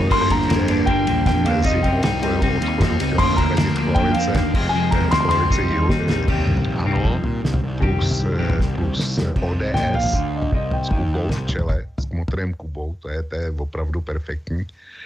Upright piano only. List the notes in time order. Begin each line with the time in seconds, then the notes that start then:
0.12 C6
0.21 C6
0.31 A#5
0.86 G5
1.26 G5
1.45 F5
1.65 D#5
1.83 G5
3.18 C6
3.36 A#5
3.95 G5
4.12 F5
4.69 G#5
4.91 A#5
5.11 C6
5.29 C6
9.74 G5
9.95 F5
10.36 D#5
10.54 D#5
10.73 G5